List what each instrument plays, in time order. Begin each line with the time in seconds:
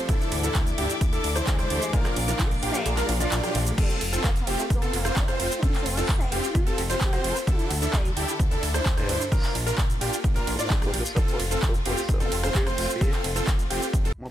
Already playing: felt piano F3 A3 C4 D4 F4 G4, string section A4
0.08 analog synth bass D2, felt piano E3 A3 D4 E4, supersaw synth D4 E4 A4, grand piano A4, string section D5 E5 D6, kick, closed hi-hat, ride, shaker
0.21 shaker
0.32 analog synth bass D2, open hi-hat, ride
0.42 felt piano E3 A3 D4 E4, supersaw synth D4 E4 A4, grand piano A4, closed hi-hat, shaker
0.55 analog synth bass D2, kick, clap, closed hi-hat, ride, shaker
0.66 closed hi-hat, shaker
0.78 analog synth bass D2, supersaw synth D4 E4 G4, grand piano G4, open hi-hat, ride
0.90 closed hi-hat, shaker
1.01 analog synth bass D2, kick, closed hi-hat, ride, shaker
1.13 supersaw synth D4 E4 A4, grand piano A4, closed hi-hat, shaker
1.24 analog synth bass D2, open hi-hat, ride
1.35 felt piano E3 A3 D4 E4, supersaw synth D4 E4 C5, grand piano C5, cross-stick, closed hi-hat, shaker
1.47 analog synth bass D2, kick, clap, closed hi-hat, ride, shaker
1.59 supersaw synth D4 E4 C5, grand piano C5, cross-stick, closed hi-hat, shaker
1.70 analog synth bass D2, felt piano E3 A3 D4 G4, open hi-hat, ride
1.82 closed hi-hat, shaker
1.93 analog synth bass A#1, felt piano A#2 F3 A#3 D4 F4, supersaw synth D4 F4 A#4, grand piano A#4, string section A#4 F5, kick, closed hi-hat, ride, shaker
2.05 cross-stick, clap, closed hi-hat, shaker
2.16 analog synth bass A#1, open hi-hat, ride
2.27 felt piano A#2 F3 A#3 D4 F4, supersaw synth D4 F4 A#4, grand piano A#4, closed hi-hat, shaker
2.39 analog synth bass A#1, kick, clap, closed hi-hat, ride, shaker
2.51 closed hi-hat, shaker
2.63 analog synth bass A#1, supersaw synth D4 F4 G4, grand piano G4, open hi-hat, ride
2.74 closed hi-hat, shaker
2.86 analog synth bass A#1, closed hi-hat, ride, shaker
2.97 supersaw synth D4 F4 A#4, grand piano A#4, clap, closed hi-hat, shaker
3.09 analog synth bass A#1, open hi-hat, ride
3.20 felt piano A#2 F3 A#3 D4 F4, supersaw synth D4 F4 D5, grand piano D5, closed hi-hat, shaker
3.32 analog synth bass A#1, clap, closed hi-hat, ride, shaker
3.43 supersaw synth D4 F4 G4, grand piano G4, cross-stick, closed hi-hat, shaker
3.54 analog synth bass A#1, felt piano F3 A#3 D4 G4, open hi-hat, ride
3.67 closed hi-hat, shaker
3.78 analog synth bass F1, string section A3 C4 F4, supersaw synth C4 F4 A4, grand piano A4, kick, closed hi-hat, crash, shaker
3.90 closed hi-hat, shaker
4.01 analog synth bass F1, open hi-hat, ride
4.13 supersaw synth C4 F4 A4, grand piano A4, closed hi-hat, shaker
4.24 analog synth bass F1, kick, clap, closed hi-hat, shaker
4.36 closed hi-hat, shaker
4.47 analog synth bass F1, supersaw synth C4 F4 G4, grand piano G4, open hi-hat, ride
4.59 closed hi-hat, shaker
4.70 analog synth bass F1, kick, closed hi-hat, shaker
4.82 supersaw synth C4 F4 A4, grand piano A4, closed hi-hat, shaker
4.93 analog synth bass F1, open hi-hat, ride
5.05 supersaw synth C4 F4 C5, grand piano C5, cross-stick, closed hi-hat, shaker
5.16 analog synth bass F1, kick, clap, closed hi-hat, shaker
5.28 supersaw synth C4 F4 C5, grand piano C5, cross-stick, closed hi-hat, shaker
5.40 analog synth bass F1, open hi-hat, ride
5.51 closed hi-hat, shaker
5.63 analog synth bass F1, supersaw synth C4 F4 A4, grand piano A4, kick, closed hi-hat, shaker
5.74 clap, closed hi-hat, shaker
5.86 analog synth bass F1, open hi-hat, ride
5.97 supersaw synth C4 F4 A4, grand piano A4, closed hi-hat, shaker
6.09 analog synth bass F1, kick, clap, closed hi-hat, shaker
6.21 closed hi-hat, shaker
6.32 analog synth bass F1, supersaw synth C4 F4 G4, grand piano G4, open hi-hat, ride
6.44 closed hi-hat, shaker
6.55 analog synth bass F1, kick, closed hi-hat, shaker
6.66 supersaw synth C4 F4 A4, grand piano A4, closed hi-hat, shaker
6.78 analog synth bass F1, open hi-hat, ride
6.89 supersaw synth C4 F4 C5, grand piano C5, closed hi-hat, shaker
7.01 analog synth bass F1, kick, clap, closed hi-hat, shaker
7.13 supersaw synth C4 F4 C5, grand piano C5, cross-stick, closed hi-hat, shaker
7.24 analog synth bass F1, open hi-hat, ride
7.36 closed hi-hat, shaker
7.47 analog synth bass D2, string section D3 D4 E4 A4, supersaw synth D4 E4 A4, grand piano A4, kick, closed hi-hat, shaker
7.59 closed hi-hat, shaker
7.70 analog synth bass D2, open hi-hat, ride
7.82 supersaw synth D4 E4 A4, grand piano A4, closed hi-hat, shaker
7.93 analog synth bass D2, kick, clap, closed hi-hat, shaker
8.05 closed hi-hat, shaker
8.16 analog synth bass D2, supersaw synth D4 E4 G4, grand piano G4, open hi-hat, ride
8.28 closed hi-hat, shaker
8.40 analog synth bass D2, kick, closed hi-hat, shaker
8.51 supersaw synth D4 E4 A4, grand piano A4, closed hi-hat, shaker
8.63 analog synth bass D2, open hi-hat, ride
8.74 supersaw synth D4 E4 C5, grand piano C5, cross-stick, closed hi-hat, shaker
8.86 analog synth bass D2, kick, clap, closed hi-hat, shaker
8.97 supersaw synth D4 E4 C5, grand piano C5, cross-stick, closed hi-hat, shaker
9.09 analog synth bass D2, open hi-hat, ride
9.21 closed hi-hat, shaker
9.32 analog synth bass A#1, string section A#3 D4 F4, supersaw synth D4 F4 A#4, grand piano A#4, kick, closed hi-hat, shaker
9.43 clap, closed hi-hat, shaker
9.55 analog synth bass A#1, open hi-hat, ride
9.66 supersaw synth D4 F4 A#4, grand piano A#4, closed hi-hat, shaker
9.78 analog synth bass A#1, kick, clap, closed hi-hat, shaker
9.90 closed hi-hat, shaker
10.01 analog synth bass A#1, supersaw synth D4 F4 G4, grand piano G4, open hi-hat, ride
10.13 closed hi-hat, shaker
10.24 analog synth bass A#1, kick, closed hi-hat, shaker
10.36 supersaw synth D4 F4 A#4, grand piano A#4, closed hi-hat, shaker
10.47 analog synth bass A#1, open hi-hat, ride
10.59 supersaw synth D4 F4 D5, grand piano D5, closed hi-hat, shaker
10.70 analog synth bass A#1, kick, clap, closed hi-hat, shaker
10.82 supersaw synth D4 F4 G4, grand piano G4, cross-stick, closed hi-hat, shaker
10.93 analog synth bass A#1, open hi-hat, ride
11.05 closed hi-hat, shaker
11.16 analog synth bass F1, string section A3 C4, supersaw synth C4 F4 A4, grand piano A4, kick, closed hi-hat, shaker
11.28 closed hi-hat, shaker
11.40 analog synth bass F1, open hi-hat, ride
11.51 supersaw synth C4 F4 A4, grand piano A4, closed hi-hat, shaker
11.62 analog synth bass F1, kick, clap, closed hi-hat, shaker
11.74 closed hi-hat, shaker
11.86 analog synth bass F1, supersaw synth C4 F4 G4, grand piano G4, open hi-hat, ride
11.97 closed hi-hat, shaker
12.09 analog synth bass F1, kick, closed hi-hat, shaker
12.20 supersaw synth C4 F4 A4, grand piano A4, closed hi-hat, shaker
12.32 analog synth bass F1, open hi-hat, ride
12.43 supersaw synth C4 F4 C5, grand piano C5, cross-stick, shaker
12.55 analog synth bass F1, kick, clap, closed hi-hat, shaker
12.66 supersaw synth C4 F4 C5, grand piano C5, cross-stick, closed hi-hat, shaker
12.78 analog synth bass F1, open hi-hat, ride
12.90 closed hi-hat, shaker
13.01 analog synth bass F1, supersaw synth C4 F4 A4, grand piano A4, kick, closed hi-hat, shaker
13.13 clap, closed hi-hat, shaker
13.24 analog synth bass F1, open hi-hat, ride
13.36 supersaw synth C4 F4 A4, grand piano A4, closed hi-hat, shaker
13.47 analog synth bass F1, kick, clap, closed hi-hat, shaker
13.59 closed hi-hat, shaker
13.70 analog synth bass F1, supersaw synth C4 F4 G4, grand piano G4, open hi-hat, ride
13.82 closed hi-hat, shaker
13.93 analog synth bass F1, kick, closed hi-hat, shaker
14.05 supersaw synth C4 F4 A4, grand piano A4, closed hi-hat, shaker